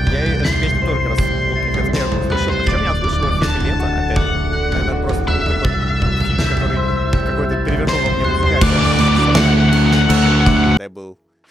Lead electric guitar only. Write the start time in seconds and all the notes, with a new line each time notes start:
Already playing: G5
0.44 C6
1.18 C6
2.32 B4
2.50 C5
2.68 D5
3.43 A5
4.17 F#5
5.28 E5
7.89 C5
8.63 D5
8.70 D5
8.79 D5
8.85 D5
8.93 D5
9.01 D5
9.08 D5
9.16 D5
9.23 D5
9.31 D5
9.37 F#5
9.45 F#5
9.53 F#5
9.60 F#5
9.69 F#5
9.77 F#5
9.86 F#5
9.93 F#5
10.02 F#5
10.11 F#5
10.18 F#5
10.26 F#5
10.32 F#5
10.41 F#5
10.47 F#5
10.57 F#5
10.64 F#5
10.71 F#5